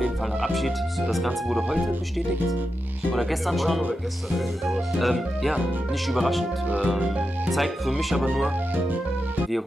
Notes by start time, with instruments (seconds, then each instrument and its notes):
Already playing: sub bass A#1, accordion A#4
0.02 short guiro
0.17 sub bass C2, accordion C5, long guiro
0.33 accordion E5
0.49 sub bass C2, nylon-string guitar C4 E4 G4, high conga, short guiro
0.65 accordion F5, short guiro
0.81 sub bass F2, long guiro
0.97 nylon-string guitar C4 F4 G#4, high conga
1.12 nylon-string guitar C4 F4 A#4, accordion G5, high conga, short guiro
1.28 accordion G#5, short guiro
1.45 sub bass F2, long guiro
1.76 sub bass F2, nylon-string guitar C4 F4 G#4, high conga, short guiro
1.93 short guiro
2.09 sub bass A#1, long guiro
2.24 nylon-string guitar C#4 F4 A#4, high conga
2.40 nylon-string guitar C#4 F4 A#4, high conga, short guiro
2.57 short guiro
2.72 sub bass C2, long guiro
3.03 sub bass C2, nylon-string guitar C4 E4 G4, high conga, short guiro
3.21 short guiro
3.36 sub bass F2, long guiro
3.51 nylon-string guitar C4 F4 G#4, high conga
3.67 nylon-string guitar C4 F4 G#4, high conga, short guiro
3.83 short guiro
3.99 sub bass F2, long guiro
4.30 sub bass F2, nylon-string guitar C4 F4 G#4, high conga, short guiro
4.47 short guiro
4.58 accordion G5, cowbell, long guiro
4.62 sub bass F2, accordion G#5, high conga
4.78 accordion F5
4.94 nylon-string guitar C4 F4 G#4, accordion D#5, cowbell, high conga, short guiro
5.09 accordion F5, high conga, short guiro
5.25 sub bass C2, accordion D#5, cowbell, long guiro
5.41 accordion C5, high conga
5.57 sub bass C2, nylon-string guitar C4 F4 G#4, accordion B4, cowbell, high conga, low timbale, short guiro
5.73 accordion A#4, short guiro
5.88 sub bass F2, accordion C5, cowbell, high conga, long guiro
6.04 accordion A#4
6.19 nylon-string guitar C4 F4 G#4, accordion F4, cowbell, high conga, short guiro
6.36 high conga, short guiro
6.51 sub bass C2, cowbell, long guiro
6.68 high conga
6.83 sub bass C2, nylon-string guitar C4 F4 G4, cowbell, high conga, low conga, short guiro
7.00 accordion F5, high conga, short guiro
7.15 sub bass F2, accordion G#5, cowbell, high conga, long guiro
7.47 nylon-string guitar C4 F4 G4, accordion A#5, cowbell, high conga, short guiro
7.63 accordion D#6, short guiro
7.79 sub bass C2, accordion D#6, cowbell, long guiro
7.94 accordion C6, high conga
8.10 sub bass C2, nylon-string guitar C4 F4 G#4, cowbell, high conga, low timbale, short guiro
8.22 accordion A5
8.26 accordion A#5, short guiro
8.42 sub bass F2, accordion G#5, cowbell, high conga, long guiro
8.59 accordion F5
8.74 nylon-string guitar C4 F4 A#4, accordion D#5, cowbell, high conga, short guiro
8.90 accordion C5, high conga, short guiro
9.05 sub bass C2, accordion B4, cowbell, long guiro
9.21 accordion A#4, high conga
9.37 sub bass C2, nylon-string guitar C4 F4 G#4, accordion G#4, cowbell, high conga, low conga, short guiro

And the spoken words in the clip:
jeden Fall nach Abschied. Das Ganze wurde heute bestätigt. Oder gestern schon. Oder gestern, irgendwie sowas. Ähm, ja, nicht überraschend. Ähm, zeigt für mich aber nur, wir